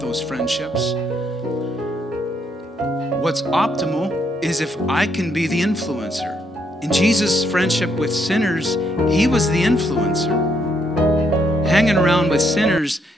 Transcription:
Already playing: C#2 D#3 F3 C#4 C#5 D#5 F5 G#5
0.03 A#4
0.39 C#5
0.73 B2 F#4 C#5
1.10 B4
1.43 F#3 B3 D#4 A#4
1.78 G#4
2.12 A#4
2.78 C#3 B4 F5
3.12 C#5
3.45 B3 C#4 F4 D#5
3.78 C#5
4.11 A#4
4.45 G#4
4.78 F#2 A#3 F#4
5.48 F#3 G#3 A#3
5.82 C#5
5.99 D#5
6.18 F#5
6.56 G#5
6.90 F#1 F#2 G#4 A#4 C#5
7.26 F#3 A#4
7.60 A#2 B4
7.97 F#3 A#4
8.30 A#3 F#4
8.65 F#3 A#4
8.97 D#1 D#2 D#4 F#4 A#4
9.31 D#3 G#4
9.63 F#3 F#4
9.95 D#3 F4
10.28 F#3 A#3 D#4 F#4
10.63 D#3
10.96 D#1 D#2 G#4 B4 D#5
11.30 D#3 C#5
11.65 B3 D#5
11.97 D#3 C#5
12.30 B3 A#4
12.64 D#3 C#5

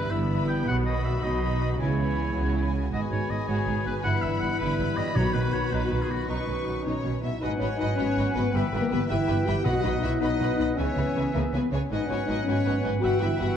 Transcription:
Already playing: E3 G3 B3 E4 B4 B5
0.11 G1 G2 B3 E4 E5 B5
0.29 E4 B4 B5
0.48 G5
0.64 B1 B2 D#3 B3 F#4 F#5 B5
0.68 F#3 F#4
0.85 F#4 B4 D#5 B5
1.05 E5
1.22 B1 B2 D#3 F#3 B3 D#4 F#4 D#5 B5
1.43 F#4 B4 B5
1.61 D#5
1.78 C#2 C#3 E3 G#3 B3 E4 B4 C#5 G#5 B5
1.98 E4 B4 G#5
2.35 C#2 C#3 F#4
2.54 E4 G#5
2.73 F#4
2.90 G#1 G#2 D#3 G#3 B3 F#4 B4 D#5 G#5 B5
3.10 G#1 G#2 D#4 C#5
3.29 G#1 G#2 B3 D#5
3.47 G#1 G#2 F#4 G#4 C#5
3.66 G#1 G#2 D#4
3.85 G#1 G#2 B3 B4
4.02 G1 G2 E3 G3 B3 E4 F#5 B5
4.22 G1 G2 B3 E5
4.40 G1 G2 G3 F#5
4.59 G1 G2 E3 G3 B3 E4 B4 B5
4.79 G1 G2 B3
4.97 G1 G2 G3 D#5
5.14 B1 B2 D#3 F#3 B3 D#4 F#4 B4 C#5 B5
5.33 B1 B2 B3 B4
5.52 B1 B2 B3 C#5
5.71 B1 B2 D#3 F#3 B3 D#4 F#4 B4 B5
5.90 B1 B2 B3
6.02 G#4
6.09 B1 B2 B3 F#4
6.27 B1 B2 D#3 F#3 C#4 D#4 F#4 B4 C#6
6.47 B1 B2 C#4
6.66 B1 B2 B3
6.83 B1 B2 C#4 D#4 C#5
7.04 B1 B2 C#4
7.21 B1 B2 D#4 E4 E5
7.25 B3
7.41 G#1 G#2 F#3 B3 D#4 F#4 B4 D#5 F#5 G#5 B5
7.57 G#2 C#4 B4 C#5 D#5
7.61 G#1 F#4 B5
7.76 G#2 D#4 F#4 B4 D#5
7.80 G#1 D#5 B5
7.95 G#1 G#2 C#4 F#4 B4 C#5 D#5 B5
8.17 G#1 G#2 F#4 B4 D#5 B5
8.33 G#1 G#2 B3 F#4 B4 D#5 B5
8.52 G1 G2 E3 B3 G4 B4 E5 G5 B5
8.73 G1 G2 G4 B4 E5 B5
8.80 A#3 A#4
8.89 G1 G2 B3 G4 B4 E5 B5
9.08 G1 G2 E4 G4 B4 E5 G5 B5
9.28 G1 G2 G4 B4 E5 B5
9.45 G1 G2 G4 B4 E5 G5 B5
9.64 B1 B2 F#3 B3 F#4 B4 D#5 F#5 B5
9.83 B1 B2 D#4 F#4 B4 D#5 B5
10.01 B1 B2 E4 F#4 B4 D#5 E5 B5
10.20 B1 B2 D#4 F#4 B4 D#5 F#5 B5
10.40 B1 B2 F#4 B4 D#5 B5
10.57 B1 B2 D#4 F#4 B4 D#5 B5
10.75 C#2 C#3 E3 C#4 B4 C#5 E5 G#5
10.79 G#4 B4
10.96 C#2 C#3 G#4 B4 E5 G#5
11.15 C#2 C#3 G#4 B4 E5 G#5
11.33 C#2 C#3 A#3 G#4 A#4 B4 E5 G#5
11.53 C#2 C#3 B3 G#4 B4 E5 G#5
11.71 C#2 C#3 C#4 G#4 B4 C#5 E5 G#5
11.90 G#1 G#2 F#3 B3 D#4 F#4 B4 D#5 F#5 G#5
12.07 G#1 G#2 C#4 F#4 B4 D#5 G#5
12.12 C#5
12.26 G#1 G#2 D#4 F#4 B4 D#5 G#5
12.44 G#1 G#2 C#4 D#5 G#5
12.49 F#4 B4 C#5
12.65 G#1 G#2 F#4 B4 D#5 G#5
12.82 G#1 G#2 B3 F#4 B4 D#5 G#5
12.86 B4
13.00 G1 G2 E3 F#4 G4 B4 E5 F#5 G5
13.04 E5 B5
13.20 G1 G2 E4 G4 B4 E5 B5
13.38 G1 G2 F#4 G4 B4 E5 F#5 B5

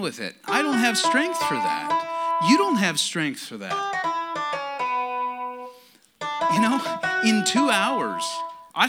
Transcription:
0.48 G4
0.72 F#4
1.04 E4
1.41 D4
1.90 E4
3.70 G4
3.93 F#4
4.04 E4
4.35 D4
4.53 C#4
4.79 B3
6.21 D4
6.41 E4
6.49 E4
6.56 E4
6.64 E4
6.71 E4
6.79 E4
6.85 E4
7.03 F#4
7.56 E4

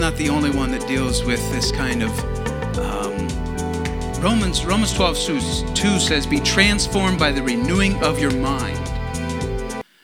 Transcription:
Already playing: E1 C3 A3 C4 G4 B4 B5
0.24 E2 C5, shaker
0.41 shaker
0.50 A1 A3 C4 G4 B4, kick, shaker
0.69 shaker
0.80 A4, shaker
0.96 A1, shaker
1.08 B4, kick, shaker
1.24 G4, high bongo, shaker
1.33 A1 A3 C4 G4 B4, shaker
1.51 high bongo, shaker
1.63 A4, kick, cross-stick, shaker
1.79 cross-stick, shaker
1.91 E1, cross-stick, high bongo, shaker
2.07 cross-stick, shaker
2.18 A3 C4 G4 D5, kick, cross-stick, shaker
2.26 G4
2.35 shaker
2.46 D2 C5, cross-stick, high bongo, shaker
2.62 A1, cross-stick, shaker
2.72 E2 D3 G3 A3 D4 F#4 A4 B4 B5, kick, open hi-hat, shaker
2.76 B4
2.91 shaker
3.03 A4, shaker
3.18 E2, shaker
3.29 kick, open hi-hat, shaker
3.46 open hi-hat
3.55 E2 G3 D4 F#4 G5, shaker
3.59 A4 F#5
3.73 open hi-hat, high bongo, shaker
3.85 finger snap, kick, open hi-hat, shaker
4.01 open hi-hat, shaker
4.13 B1, shaker
4.29 high bongo, shaker
4.41 kick, open hi-hat, shaker
4.69 B1 D5, shaker
4.85 open hi-hat, shaker
4.93 E2 G3 D4 F#4 A4, kick, open hi-hat, shaker
4.99 B4
5.14 shaker
5.25 A4, shaker
5.40 E2, open hi-hat, shaker
5.51 kick, open hi-hat, shaker
5.67 open hi-hat
5.77 E2 G3 D4 F#4 A4, shaker
5.82 F#5
5.95 open hi-hat, high bongo, shaker
6.07 finger snap, kick, open hi-hat, shaker
6.23 open hi-hat, shaker
6.35 B1, high bongo, shaker
6.51 open hi-hat, shaker
6.63 kick, open hi-hat, shaker
6.80 shaker
6.91 B1, shaker
7.07 open hi-hat, shaker
7.17 A1 C3 A3 C4 G4 B4, kick, open hi-hat, shaker
7.36 shaker
7.47 A4, shaker
7.62 A1, shaker
7.74 kick, open hi-hat, shaker
7.91 open hi-hat
8.00 A1 A3 C4 G4 B4, shaker
8.19 open hi-hat, high bongo, shaker
8.30 G4, finger snap, kick, open hi-hat, shaker
8.46 open hi-hat, shaker
8.58 E1, shaker
8.74 high bongo, shaker
8.86 kick, open hi-hat, shaker
9.13 E2, shaker
9.29 open hi-hat, shaker
9.39 A1 A3 C4 G4 B4, kick, open hi-hat, shaker
9.43 G4
9.58 shaker
9.70 A4, shaker

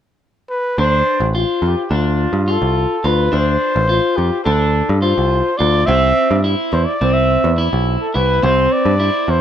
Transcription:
0.50 B4
0.78 D2 D4 C5
1.20 A1
1.35 F4
1.62 F2
1.67 G4
1.91 D2 D4
1.95 F4
2.33 G2
2.48 F4 A4
2.62 C2
3.04 D2 F4 B4
3.32 D2 D4 C5
3.76 A1
3.89 F4
4.17 F2 G4
4.45 D2 D4 A4
4.89 G2
5.02 F4 C5
5.18 C2
5.58 D2 F4 D5
5.86 C2 C4 E5
6.31 G2
6.44 E4
6.72 E2 C5
6.85 D5
7.01 C2 C4
7.13 E5
7.44 E2
7.58 E4
7.73 B1
8.00 A4
8.14 C2 E4 B4
8.43 C2 C4 C5
8.72 D5
8.85 G2
9.00 E4
9.28 E2 C5

